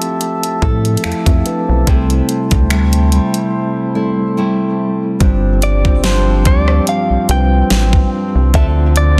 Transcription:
Already playing: F3 A3 C4 E4 G4 A4 E5 F5 A5
0.02 closed hi-hat
0.21 closed hi-hat
0.43 closed hi-hat
0.62 A2 F3 A3 C4 E4 A4, kick
0.85 closed hi-hat
0.97 closed hi-hat
1.04 F2 C4 E4 A4 F5, finger snap
1.12 closed hi-hat
1.26 F2 G4 E5, kick, closed hi-hat
1.46 D4 B4, closed hi-hat
1.68 B1 E4 C5
1.87 C2 C3 G3 A3 C4 E4 G#4 C5, kick, closed hi-hat
1.95 A4
2.10 closed hi-hat
2.29 closed hi-hat
2.51 D2, kick, closed hi-hat
2.70 G3 A3 E4, finger snap, closed hi-hat
2.93 closed hi-hat
3.12 G3, closed hi-hat
3.34 closed hi-hat
3.95 G3 A3 C4 E4 A4
4.37 G3 A3 E4
5.20 G1 G2 F3 G3 C4 D4 F4 G4 C5, kick, closed hi-hat
5.62 D5, closed hi-hat
5.84 G3 C4 D4 F4 C5, kick
6.04 F3 C4 D4 C5, snare, closed hi-hat
6.45 D2 D5, kick, closed hi-hat
6.68 cross-stick
6.87 F5, closed hi-hat
7.10 C2
7.28 C2 G3 C4 D4 F4 B4 G5, closed hi-hat
7.37 C5
7.70 A1, snare, closed hi-hat
7.93 kick
8.35 C2
8.53 D2 D3 F3 A3 C4 D4 F4 A4 C5 E5, kick, closed hi-hat
8.96 D5, closed hi-hat

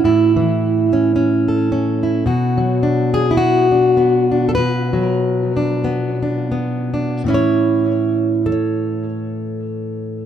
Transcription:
Already playing: E3
0.04 A2 E4
0.36 E3
0.93 C#4
1.16 C#4
1.48 A4
1.72 C#4
2.03 E4
2.26 B2 F#4
2.58 F#3
2.83 D4
3.14 G#4
3.31 E4
3.37 F#4
3.71 D4
3.97 B3
4.32 D4
4.49 A4
4.55 B2 B4
4.93 F#3
5.57 D4
5.84 B3
6.22 D4
6.52 B3
6.94 D4
7.24 A2 E3
7.28 C#4 E4
7.34 C#5
8.46 A4
8.52 C#5

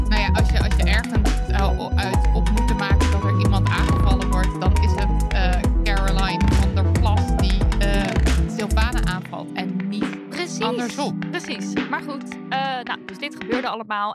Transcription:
Already playing: F#1 B3 B4 B5
0.06 G#3, cabasa
0.15 D#3 A#5, finger snap, struck metal
0.28 D#2 F#3
0.37 B2 F#5, kick, closed hi-hat
0.49 B1 D#3, finger snap
0.60 kick, cabasa
0.71 D#3, finger snap, closed hi-hat, struck metal
0.74 closed hi-hat
0.77 closed hi-hat
0.80 F5, closed hi-hat
0.82 F3, closed hi-hat
0.85 closed hi-hat
0.88 closed hi-hat
0.90 closed hi-hat
0.93 closed hi-hat, struck metal
0.99 closed hi-hat
1.04 B3, finger snap, closed hi-hat, cabasa
1.10 closed hi-hat
1.15 F#1 D#3, kick
1.24 D#3 F#5, finger snap, snare, closed hi-hat
1.37 closed hi-hat
1.48 B1 B2
1.59 C#3, finger snap
1.68 F#3 F#5
1.81 B3
1.92 D#2 B3
2.03 B2 A#5, closed hi-hat
2.12 D#3 G#3 B3 G#4 G#5, kick, closed hi-hat
2.25 G#1 D#3, finger snap
2.36 F3
2.46 closed hi-hat, struck metal, cabasa
2.56 B3 A#5, finger snap, closed hi-hat
2.68 D#3, closed hi-hat, struck metal
2.79 D#3, finger snap, cabasa
2.90 D#2, kick
3.00 D#3 B5, snare, closed hi-hat
3.12 G#3, finger snap, closed hi-hat
3.22 G#2 D#3 C#6
3.34 F#3
3.45 B2, kick, closed hi-hat
3.56 D#3, cabasa
3.65 B5, finger snap, struck metal
3.70 struck metal
3.72 struck metal
3.75 closed hi-hat, struck metal
3.78 B1 D#3, struck metal
3.81 struck metal
3.83 struck metal
3.86 F3 C#6, finger snap, kick, closed hi-hat, struck metal
3.92 kick
3.96 G#1, kick
4.00 kick
4.03 kick
4.07 kick, cabasa
4.11 B3, kick
4.22 D#3, finger snap, closed hi-hat, struck metal
4.31 D#3 B5, closed hi-hat
4.44 finger snap, closed hi-hat, struck metal
4.54 D#3, cabasa
4.65 D#2 G#3, kick
4.75 D#3 A#5, finger snap, closed hi-hat
4.87 F#3, closed hi-hat
4.95 G#1 B2 G#5, finger snap, closed hi-hat
5.02 closed hi-hat
5.09 D#3
5.20 closed hi-hat
5.31 G#1 D#3, finger snap
5.42 F3
5.53 finger snap, closed hi-hat
5.64 C3 F3 A3 B3 D4 A4, kick, closed hi-hat
5.75 F1 E3
5.86 E3, cabasa
5.97 closed hi-hat, struck metal
6.08 E3, finger snap, closed hi-hat
6.19 A3, closed hi-hat, struck metal
6.28 E3 A5, cabasa
6.41 C2 G3, finger snap, kick
6.44 finger snap, kick
6.48 kick, snare, closed hi-hat
6.52 B2, finger snap, kick, closed hi-hat
6.55 kick, closed hi-hat
6.59 E3, finger snap, kick, closed hi-hat
6.74 F2
6.84 E3
6.95 F3, finger snap, kick, closed hi-hat
7.06 cabasa
7.16 B3 G5, struck metal
7.28 A1 E3, closed hi-hat
7.38 E3 F5, kick, closed hi-hat
7.50 F1, finger snap, closed hi-hat
7.61 E3, kick, cabasa
7.72 A3, finger snap, closed hi-hat, struck metal
7.83 E3, closed hi-hat
7.94 G3, closed hi-hat, struck metal
7.99 struck metal, cabasa
8.03 B2 E5, finger snap
8.09 finger snap, struck metal
8.12 finger snap
8.16 C2 E3, finger snap, kick
8.19 finger snap
8.23 F5, finger snap
8.27 finger snap, snare, closed hi-hat
8.30 closed hi-hat
8.32 closed hi-hat
8.35 closed hi-hat
8.38 E3, closed hi-hat
8.49 A3
8.60 E3, finger snap, closed hi-hat
8.71 C2 E4, closed hi-hat
8.81 A3, finger snap, closed hi-hat
8.92 F1 E4, closed hi-hat
8.98 closed hi-hat
9.03 E3, closed hi-hat
9.07 closed hi-hat
9.11 B3, closed hi-hat
9.14 E3 G3 D4 G4, closed hi-hat, crash
9.18 closed hi-hat
9.22 finger snap, closed hi-hat
9.58 finger snap, closed hi-hat
9.69 closed hi-hat
9.80 finger snap
10.02 snare, closed hi-hat
10.13 finger snap
10.35 finger snap
10.40 closed hi-hat
10.57 closed hi-hat
10.62 finger snap
10.79 closed hi-hat
10.90 finger snap, closed hi-hat
11.22 finger snap
11.33 closed hi-hat
11.44 finger snap, closed hi-hat
11.48 finger snap, closed hi-hat
11.52 finger snap, closed hi-hat
11.55 finger snap
11.59 finger snap
11.63 finger snap
11.77 finger snap, snare, closed hi-hat
11.99 finger snap
12.21 closed hi-hat
12.32 finger snap, closed hi-hat
12.54 finger snap, closed hi-hat
12.65 D#4 F#4, closed hi-hat
12.87 finger snap
13.09 finger snap, closed hi-hat
13.19 closed hi-hat
13.41 finger snap
13.52 snare, closed hi-hat
13.63 finger snap

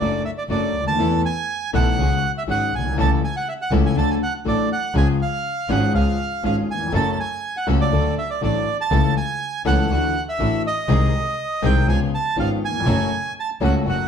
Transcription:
Already playing: D5
0.00 F#1 F#2 F#3 A3 D4 F#4 A4
0.25 E5
0.38 D5
0.49 F#1 F#2 F#3 A3 D4 F#4 A4 D5
0.74 D2
0.80 C#2
0.86 D2 A5
0.92 D#2
0.98 E2 E3 A3 B3 E4 A4
1.25 G#5
1.73 B1 B2 E3 A3 B3 E4 A4 F#5
1.98 C#2 C#3 F#3 G#3 C#4 F#4 G#4
2.38 E5
2.47 G#1 G#2 F#3 G#3 C#4 F#4 G#4 F#5
2.72 B1 G#5
2.78 A#1
2.85 B1
2.91 C2
2.97 C#2 C#3 E3 A3 C#4 E4 A4 A5
3.24 G#5
3.36 F#5
3.49 E5
3.62 F#5
3.71 C#2 C#3 E3 A3 C#4 E4 A4
3.86 G#5
3.95 D2 D3 F#3 A3 D4 F#4 A4 A5
4.10 G#5
4.23 F#5
4.45 A1 A2 F#3 A3 D4 F#4 A4 D5
4.72 F#5
4.94 C#2 C#3 F3 G#3 C#4 F4 G#4 G#5
5.22 F5
5.68 G#1 G#2 F3 G#3 C#4 F4 G#4 F#5
5.93 C#2 C#3 F3 G#3 C#4 F4 G#4 F5
6.43 G#1 G#2 F3 G#3 C#4 F4 G#4 F5
6.71 D#2 G#5
6.80 E2
6.86 F2
6.92 F#1 F#2 F#3 A3 C#4 F#4 A4 A5
7.12 A5
7.20 G#5
7.57 F#5
7.67 C#2 C#3 F#3 A3 C#4 F#4 A4
7.81 D5
7.92 D2 D3 F#3 A3 D4 F#4 A4
8.18 E5
8.30 D5
8.41 A1 A2 F#3 A3 D4 F#4 A4 D5
8.81 A5
8.91 C#2 C#3 E3 A3 C#4 E4 A4
9.17 G#5
9.65 C#2 C#3 E3 A3 C#4 E4 A4 F#5
9.90 D2 D3 E3 A3 D4 E4 F#4
10.29 E5
10.39 A1 A2 E3 A3 D4 E4 F#4
10.67 D#5
10.88 C2 C3 D#3 G#3 C4 D#4 G#4
11.62 C2 C3 D#3 G#3 C4 D#4 G#4 G5
11.87 C#2 C#3 F3 B3 C#4 F4 G#4 G#5
12.15 A5
12.37 G#1 G#2 F3 B3 C#4 F4 G#4 F5
12.65 D#2 G#5
12.74 E2
12.80 F2
12.86 F#1 F#2 F#3 A3 C#4 F#4 A4
13.40 A5
13.61 C#2 C#3 F#3 A3 C#4 F#4 A4 F#5
13.85 F#1 F#2 F#3 A3 C#4 F#4 A4
13.89 F#5

